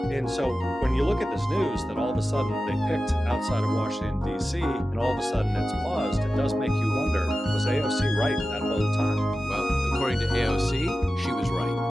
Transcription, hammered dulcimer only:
X:1
M:7/8
L:1/8
Q:1/4=158
K:Abmix
V:1 name="Hammered dulcimer"
z [B,DFB] z [B,DFB] z [B,DFB] [B,DFB] | z [A,CEA] z [A,CEA] z [A,CEA] [A,CEA] | z [A,CEA] z [A,CEA] z [A,CEA] [A,CEA] | z [B,DGB] z [B,DGB] z [B,DGB] [B,DGB] |
z [A,CEA] z [A,CEA] z [A,CEA] [A,CEA] | z [A,CEA] z [A,CEA] z [A,CEA] [A,CEA] | z [A,CEA] z [A,CEA] z [A,CEA] [A,CEA] | z [B,DGB] z [B,DGB] z [B,DGB] [B,DGB] |
z [B,DFB] z [B,DFB] z [B,DFB] [B,DFB] |]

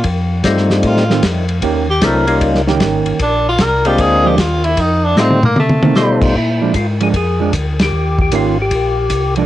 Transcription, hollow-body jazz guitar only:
X:1
M:4/4
L:1/8
Q:"Swing" 1/4=152
K:Fdor
V:1 name="Hollow-body jazz guitar"
z4 z [E,=A,C] z2 | [E,B,_DG] z4 [E,B,DG]3 | z4 z [F,A,D] z2 | z4 z [E,=A,C] z2 |
z [F,A,D] z [F,A,D] z [F,A,D] z2 | z2 [E,B,_DG] z4 [F,A,=D] |]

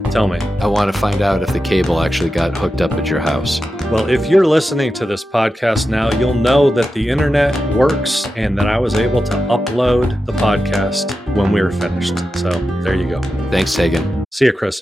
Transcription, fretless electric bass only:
X:1
M:4/4
L:1/16
Q:1/4=168
K:none
V:1 name="Fretless electric bass" clef=bass
G,,,3 G,,,6- G,,, G,,,4 B,,, z | C,,3 C,,6- C,, C,,4 C,, z | _E,,3 E,,6- E,, E,,4 _B,,, z | z16 |
C,,3 C,,8 z3 B,,,2 | C,,3 C,,8 z3 B,,,2 | G,,,3 G,,,8 z3 F,,,2 | G,,,3 G,,,8 z3 C,,2 |
F,,3 F,,2 F,,4- F,, F,,3 C,, F,,2 | C,,3 C,,2 C,,4- C,, C,,3 G,, D,,2 |]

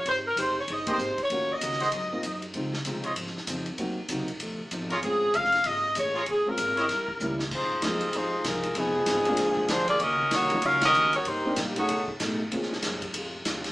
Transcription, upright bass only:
X:1
M:4/4
L:1/8
Q:"Swing" 1/4=193
K:Abmix
V:1 name="Upright bass" clef=bass
A,,,2 F,,,2 =G,,,2 A,,, z | E,,2 D,,2 A,,2 G,,2 | D,2 C,2 A,,2 F,,2 | E,,2 (3D,, C,, B,,, =B,,, z A,,,2 |
B,,,2 F,,,2 A,,,2 =A,,,2 | B,,,2 A,,,2 E,,2 D,,2 | E,,2 F,,2 E,,2 C,,2 | F,,,2 A,,,2 B,,,2 =D,,2 |
(3E,, D,, B,,, C,,2 D,,2 E,,2 | =G,,2 B,,2 =B,,2 =A,,2 | B,,2 G,,2 F,,2 E,,2 |]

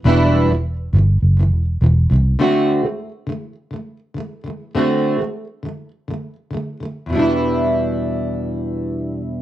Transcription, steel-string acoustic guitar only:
X:1
M:4/4
L:1/16
Q:1/4=102
K:Em
V:1 name="Steel-string acoustic guitar" clef=bass
[E,,B,,E,G,DE]3 [E,,B,,E,]2 z [E,,B,,E,]2 z [E,,B,,E,]2 z [E,,B,,E,]2 [E,,B,,E,]2 | [D,A,CF]3 [D,A,]2 z [D,A,]2 z [D,A,]2 z [D,A,]2 [D,A,]2 | [D,A,CF]3 [D,A,]2 z [D,A,]2 z [D,A,]2 z [D,A,]2 [D,A,]2 | [E,,B,,E,G,DE]16 |]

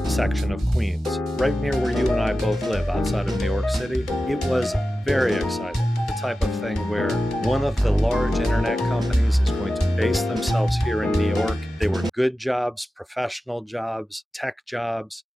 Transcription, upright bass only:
X:1
M:4/4
L:1/8
Q:"Swing" 1/4=178
K:Ablyd
V:1 name="Upright bass" clef=bass
C,,2- (3C,, E,, B,,, E,,4 | [K:Bbmix] B,,,2 C,,2 A,,,2 B,,, z | F,,,2 B,,,2 C,,2 D,,2 | E,, z F,,2 A,,2 (3G,, F,, E,, |
F,, z B,,2 A,,2 G,, z | F,,2 B,,, z A,,,2 G,,,2 | F,,,2 A,,, z B,,,2 C,,2 | E,,2 F,,2 A,, z B,,2 |
E,,2 F,,2 E,,2 F,,2 |]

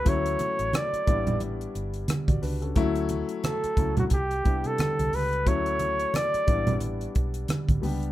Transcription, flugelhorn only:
X:1
M:4/4
L:1/16
Q:"Swing 16ths" 1/4=89
K:D
V:1 name="Flugelhorn"
c4 d4 z8 | z4 A3 F G3 A3 B2 | c4 d4 z8 |]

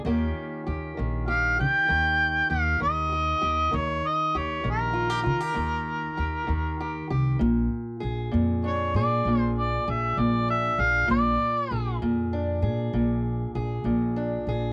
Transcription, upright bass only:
X:1
M:12/8
L:1/8
Q:3/8=65
K:Bbmix
V:1 name="Upright bass" clef=bass
E,, z E,, B,,,2 E, E,,2 E,, E,,2 E,, | E,, z E,, B,,,2 E, E,,2 E,, E,,2 C,, | B,,, z B,,, F,,2 B,, B,,,2 B,,, B,,,2 B,,, | B,,, z B,,, F,,2 B,, B,,,2 B,,, B,,,2 B,,, |]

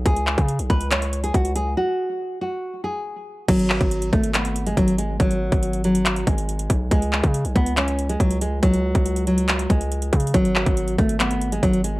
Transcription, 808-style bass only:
X:1
M:4/4
L:1/16
Q:1/4=140
K:G#phr
V:1 name="808-style bass" clef=bass
C,,3 C,2 B,,, C,,6 C,,4 | z16 | G,,,3 G,,,3 G,,,6 G,,,4 | G,,,3 G,,,6- G,,, G,,,4 B,,,2 |
C,,3 C,2 B,,, C,,6 C,,4 | C,,3 C,,6- C,, C,,4 C,2 | G,,,3 G,,,3 G,,,6 G,,,4 |]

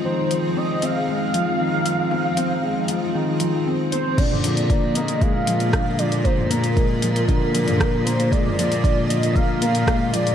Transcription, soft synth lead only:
X:1
M:4/4
L:1/8
Q:1/4=116
K:Bbmix
V:1 name="Soft synth lead"
c2 e f4- f- | f6 z c | d3 e f3 d | c B6 c |
d3 e f3 d |]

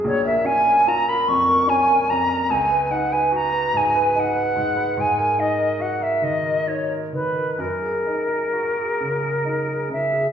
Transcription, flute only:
X:1
M:3/4
L:1/16
Q:1/4=72
K:F#
V:1 name="Flute"
c =e g2 a b c'2 g2 a2 | g2 f g a2 g2 f4 | g2 d2 f =e d2 c2 B2 | A8- A2 =e2 |]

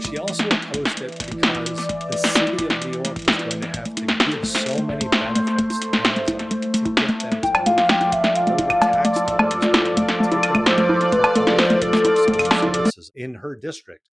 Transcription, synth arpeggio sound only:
X:1
M:4/4
L:1/16
Q:1/4=130
K:Ephr
V:1 name="Synth arpeggio sound"
z A, z A, E z A, z A, E z A, z A, E z | A, z A, E z A, z A, E z A, z A, E z A, | z A, E z A, z A, E z A, z A, E z A, z | A, E z A, z A, E z A, z A, E z A, z A, |
E z A, z A, E z A, z A, E z A, z A, E | z A, z A, E z A, z A, E z A, z A, E z | A, z A, E z A, z A, E z A, z A, E z A, |]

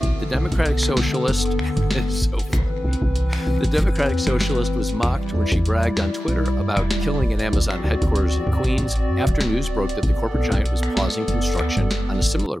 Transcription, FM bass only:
X:1
M:4/4
L:1/16
Q:"Swing 16ths" 1/4=96
K:Bphr
V:1 name="FM bass" clef=bass
B,,, z B,,, B,,,2 z B,,, z F,,,2 D,, F,,,4 z | C,, z C,, C,,2 z C,, z G,,,2 E,, G,,,4 z | E,, z E,, E,,2 z E,, z B,,,2 G,, E,,,4 z | D,, z D,, D,,2 z D,, z A,,,2 F,, D,,,4 z |
B,,, z B,,, B,,,2 z B,,, z F,,,2 D,, F,,,4 z |]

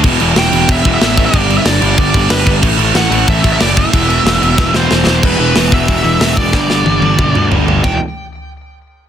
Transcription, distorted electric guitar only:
X:1
M:4/4
L:1/8
Q:1/4=185
K:Em
V:1 name="Distorted electric guitar" clef=bass
[E,,B,,E,] [E,,B,,E,] [E,,B,,E,] [E,,B,,E,] [E,,B,,E,] [E,,B,,E,] [E,,B,,E,] [E,,B,,E,] | [G,,D,G,] [G,,D,G,] [G,,D,G,] [G,,D,G,] [G,,D,G,] [G,,D,G,] [G,,D,G,] [G,,D,G,] | [A,,E,A,] [A,,E,A,] [A,,E,A,] [A,,E,A,] [A,,E,A,] [A,,E,A,] [A,,E,A,] [A,,E,A,] | [E,,B,,E,] [E,,B,,E,] [E,,B,,E,] [E,,B,,E,] [E,,B,,E,] [E,,B,,E,] [E,,B,,E,] [E,,B,,E,] |
[E,,B,,E,] [E,,B,,E,] [E,,B,,E,] [E,,B,,E,] [E,,B,,E,] [E,,B,,E,] [E,,B,,E,] [E,,B,,E,] | [G,,D,G,] [G,,D,G,] [G,,D,G,] [G,,D,G,] [G,,D,G,] [G,,D,G,] [G,,D,G,] [G,,D,G,] | [E,,B,,E,] z6 z |]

